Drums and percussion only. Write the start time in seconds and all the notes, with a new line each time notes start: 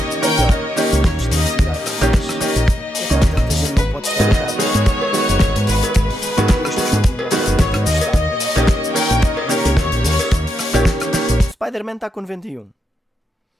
0.11 shaker
0.23 open hi-hat, shaker
0.38 closed hi-hat, shaker
0.49 kick, closed hi-hat, shaker
0.77 open hi-hat, shaker
0.92 closed hi-hat, shaker
1.04 kick, snare, closed hi-hat, shaker
1.19 closed hi-hat
1.31 open hi-hat, shaker
1.47 closed hi-hat, shaker
1.59 kick, closed hi-hat, shaker
1.74 open hi-hat
1.86 cross-stick, open hi-hat, shaker
2.01 closed hi-hat, shaker
2.13 kick, snare, closed hi-hat, shaker
2.29 cross-stick, shaker
2.41 open hi-hat, shaker
2.56 closed hi-hat, shaker
2.68 kick, closed hi-hat, shaker
2.95 open hi-hat, shaker
3.10 closed hi-hat, shaker
3.22 kick, snare, closed hi-hat, shaker
3.37 kick, cross-stick, closed hi-hat
3.50 open hi-hat, shaker
3.65 closed hi-hat, shaker
3.77 kick, closed hi-hat, shaker
4.04 open hi-hat, shaker
4.20 closed hi-hat, cowbell, shaker
4.31 kick, snare, closed hi-hat, shaker
4.48 shaker
4.60 open hi-hat, shaker
4.74 closed hi-hat, shaker
4.86 kick, closed hi-hat, shaker
5.02 cowbell
5.14 open hi-hat, shaker
5.29 closed hi-hat, shaker
5.39 kick, snare, closed hi-hat, cowbell, shaker
5.56 closed hi-hat
5.67 open hi-hat, shaker
5.83 closed hi-hat, cowbell, shaker
5.94 kick, closed hi-hat, shaker
6.10 open hi-hat
6.22 open hi-hat, shaker
6.38 closed hi-hat, cowbell, shaker
6.48 kick, snare, closed hi-hat, shaker
6.65 cross-stick, shaker
6.76 open hi-hat, cowbell, shaker
6.92 closed hi-hat, shaker
7.04 kick, closed hi-hat, shaker
7.19 cowbell
7.31 open hi-hat, shaker
7.46 closed hi-hat, shaker
7.59 kick, snare, closed hi-hat, cowbell, shaker
7.74 cross-stick, closed hi-hat
7.86 open hi-hat, shaker
8.01 closed hi-hat, cowbell, shaker
8.13 kick, closed hi-hat, shaker
8.40 open hi-hat, shaker
8.56 closed hi-hat, cowbell, shaker
8.67 kick, snare, closed hi-hat, shaker
8.84 shaker
8.95 open hi-hat, cowbell, shaker
9.10 closed hi-hat, shaker
9.22 kick, closed hi-hat, shaker
9.37 cowbell
9.49 open hi-hat, shaker
9.65 closed hi-hat, shaker
9.77 kick, snare, closed hi-hat, cowbell, shaker
9.92 closed hi-hat
10.04 open hi-hat, shaker
10.19 closed hi-hat, cowbell, shaker
10.31 kick, closed hi-hat, shaker
10.47 open hi-hat
10.59 cross-stick, open hi-hat, shaker
10.74 closed hi-hat, cowbell, shaker
10.85 kick, snare, closed hi-hat, shaker
11.00 cross-stick, closed hi-hat, shaker
11.13 snare, open hi-hat, shaker
11.29 closed hi-hat, shaker
11.40 kick, closed hi-hat, shaker